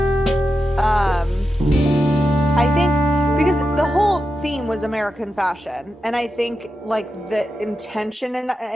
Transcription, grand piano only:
Already playing: G3 A3 A#3 C#4 E4 E5
0.27 C#5
1.07 A#4
1.60 D2
1.66 D3
1.73 C4
1.79 D4
1.85 F4
3.27 A4
3.35 D5
3.43 F5
3.52 A5
3.62 D6
3.73 F6
3.84 A6

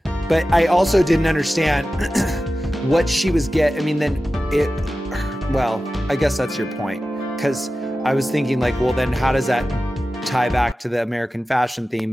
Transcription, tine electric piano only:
0.05 G3 D4 F4 A#4
0.59 G3 D4 F4 A#4
1.39 G3 D4 F4 A#4
1.46 C5
1.84 A#5
1.93 G5
2.11 F5
2.19 G#3 C4 F4 A#4
2.73 G#3 C4 F4 A#4
3.54 G#3 C4 F4 A#4
4.34 G3 D4 F4 A4
4.87 G3 D4 F4 G4
5.68 G3 D4 F4 A4
6.48 A3 D4 F4 C5
7.01 A3 D4 F4 C5
7.29 D5
7.46 E5
7.56 F5
7.82 A3 D4 F4 C5
8.00 G5
8.09 A5
8.62 G3 D4 F4 A4
8.70 A#4
9.16 G3 D4 F4 A4
9.24 A#4

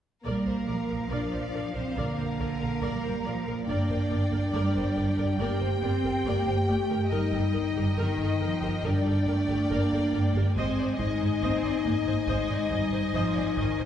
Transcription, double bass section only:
0.25 A#1
0.47 A#1
0.68 A#1
0.90 A#1
1.11 A#1
1.33 A#1
1.54 A#1
1.76 A#1
1.97 A#1
2.18 A#1
2.40 A#1
2.61 A#1
2.83 A#1
3.05 A#1
3.25 A#1
3.47 A#1
3.69 G1
3.91 G1
4.12 G1
4.33 G1
4.55 G1
4.76 G1
4.98 G1
5.19 G1
5.41 G1
5.63 G1
5.83 G1
6.05 G1
6.26 G1
6.48 G1
6.70 G1
6.91 G1
7.12 G1
7.34 G1
7.56 G1
7.77 G1
7.98 G1
8.19 G1
8.41 G1
8.62 G1
8.84 G1
9.06 G1
9.28 G1
9.49 G1
9.71 G1
9.93 G1
10.14 G1
10.35 G1
10.57 G#1
10.79 G#1
10.99 G#1
11.21 G#1
11.43 G#1
11.64 G#1
11.86 G#1
12.07 G#1
12.28 G#1
12.50 G#1
12.72 G#1
12.93 G#1
13.15 G#1
13.36 G#1
13.58 G#1
13.80 G#1

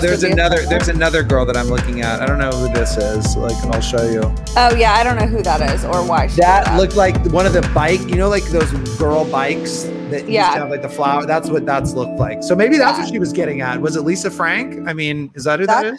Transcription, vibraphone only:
1.30 B4
1.68 C5
2.03 D5
2.27 E5
2.66 E5
2.72 D5
3.00 G5
3.25 G5
9.10 B4
9.83 C5
10.57 D5
12.03 E5

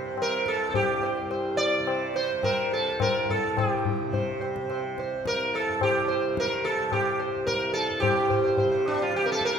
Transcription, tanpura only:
Already playing: C2 G2 C3
0.10 C3
0.67 C2
1.22 G2
1.78 C3
2.33 C3
2.90 C2
3.47 G2
4.02 C3
4.56 C3
5.13 C2
5.68 G2
6.23 C3
6.80 C3
7.35 C2
7.89 G2
8.03 G2
8.59 C3
9.14 C3

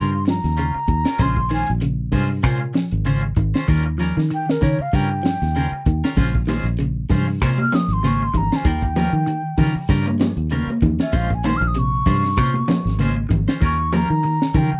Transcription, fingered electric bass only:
Already playing: G2
0.44 D#2
0.75 muted fingered electric bass stroke
0.88 D#2
1.19 A#1
1.70 A#1
2.12 G2
2.43 A#2
2.92 G#1
3.37 G#1
3.68 D#2
4.17 D#3
4.62 D#3
4.79 muted fingered electric bass stroke
4.93 G2
5.42 D#2
5.72 muted fingered electric bass stroke
5.86 D#2
6.17 A#1
6.64 A#1
7.10 G2
7.42 A#2
7.88 G#1
8.34 G#1
8.65 D#2
9.13 D#3
9.58 D#3
9.75 muted fingered electric bass stroke
9.89 G2
10.37 D#2
10.67 muted fingered electric bass stroke
10.82 D#2
11.13 A#1
11.61 A#1
12.06 G2
12.37 A#2
12.85 G#1
13.30 G#1
13.61 D#2
14.10 D#3
14.54 D#3
14.72 muted fingered electric bass stroke

